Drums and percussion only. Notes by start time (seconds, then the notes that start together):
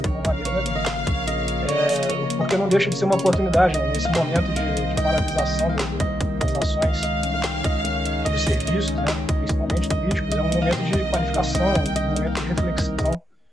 0.04 kick, closed hi-hat
0.25 kick, closed hi-hat
0.45 closed hi-hat
0.66 closed hi-hat
0.86 snare, clap, closed hi-hat
1.07 kick, closed hi-hat
1.28 closed hi-hat
1.48 closed hi-hat
1.69 closed hi-hat
1.89 closed hi-hat, open hi-hat
1.96 closed hi-hat
2.03 closed hi-hat
2.10 closed hi-hat
2.30 closed hi-hat
2.50 snare, clap, closed hi-hat
2.71 closed hi-hat
2.92 closed hi-hat
3.12 closed hi-hat
3.19 closed hi-hat
3.26 closed hi-hat
3.33 kick, closed hi-hat
3.53 kick, closed hi-hat
3.74 closed hi-hat
3.95 closed hi-hat
4.15 snare, clap, closed hi-hat
4.36 kick, closed hi-hat
4.56 closed hi-hat
4.77 closed hi-hat
4.97 closed hi-hat
5.18 kick, closed hi-hat
5.28 closed hi-hat
5.38 closed hi-hat
5.59 closed hi-hat
5.79 snare, clap, closed hi-hat
6.00 kick, closed hi-hat
6.21 kick, closed hi-hat
6.41 kick, closed hi-hat
6.48 closed hi-hat
6.55 closed hi-hat
6.62 kick, closed hi-hat
6.82 kick, closed hi-hat
7.03 closed hi-hat
7.23 closed hi-hat
7.44 snare, clap, closed hi-hat
7.64 kick, closed hi-hat
7.85 closed hi-hat
8.05 closed hi-hat
8.26 closed hi-hat
8.47 kick, closed hi-hat, open hi-hat
8.53 closed hi-hat
8.60 closed hi-hat
8.67 closed hi-hat
8.88 closed hi-hat
9.08 snare, clap, closed hi-hat
9.29 kick, closed hi-hat
9.49 kick, closed hi-hat
9.70 kick, closed hi-hat
9.77 closed hi-hat
9.84 closed hi-hat
9.90 kick, closed hi-hat
10.11 kick, closed hi-hat
10.32 closed hi-hat
10.52 closed hi-hat
10.72 snare, clap, closed hi-hat
10.93 kick, closed hi-hat
11.14 closed hi-hat
11.34 closed hi-hat
11.55 closed hi-hat
11.75 kick, closed hi-hat
11.86 closed hi-hat
11.96 closed hi-hat
12.16 closed hi-hat
12.37 snare, clap, closed hi-hat
12.58 kick, closed hi-hat
12.78 kick, closed hi-hat
12.99 kick, closed hi-hat
13.06 closed hi-hat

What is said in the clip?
de uma maneira melhor. É, porque não deixa de ser uma oportunidade né, nesse momento de, de paralisação do, do, das ações dos serviços, né, principalmente turísticos, é um momento de qualificação, um momento de reflexão.